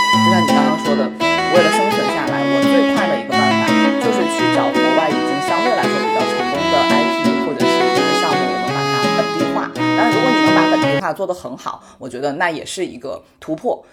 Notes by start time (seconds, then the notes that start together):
Already playing: B5
0.13 A2
0.48 A3 C4 E4 G4
0.85 A3 B3 D#4 F#4
1.20 E2 E4
1.38 F#4
1.54 G#3 B3 E4 G#4
1.72 A4
1.90 G#3 B3 E4 G#4
2.09 E4
2.19 D#4
2.26 C#3 C#4
2.62 G#3 C#4 E4 G#4
2.96 G#3 C#4 E4 G#4
3.32 A2 F#4
3.50 E4
3.66 A3 B3 C#4 D#4 E4
3.84 C#4
4.01 A3 B3 C#4 E4
4.20 E4
4.38 B2 D#4
4.54 C#4
4.74 F#3 B3 D#4 F#4
4.98 E4
5.10 F#3 B3 D#4 F#4
5.48 E2 E4
5.65 F#4
5.83 G#3 B3 E4 F#4 G#4
6.03 A4
6.19 G#3 B3 E4 F#4 G#4
6.39 F#4
6.55 F#2 E4
6.89 A#3 C#4 E4 F#4
7.24 A#3 C#4 E4 F#4
7.60 F#3 B3 E4 F#4
7.80 F#4
7.95 F#3 B3 C#4 D#4 G#4
8.31 F#3 B3 C#4 D#4 F#4
8.67 C#3 G#4
9.03 E3 G#3 C#4 E4
9.39 E3 G#3 C#4 E4
9.75 B2 D#4
10.11 D#3 F#3 B3 D#4
10.46 D#3 F#3 B3 D#4
10.82 C#3 C#4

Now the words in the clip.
就像你刚刚说的。为了生存下来，我最快的一个办法就是去找国外已经相对来说比较成功的 IP 或者是一个项目，我们把它本地化。当然，如果你能把本地化做得很好，我觉得那也是一个突破。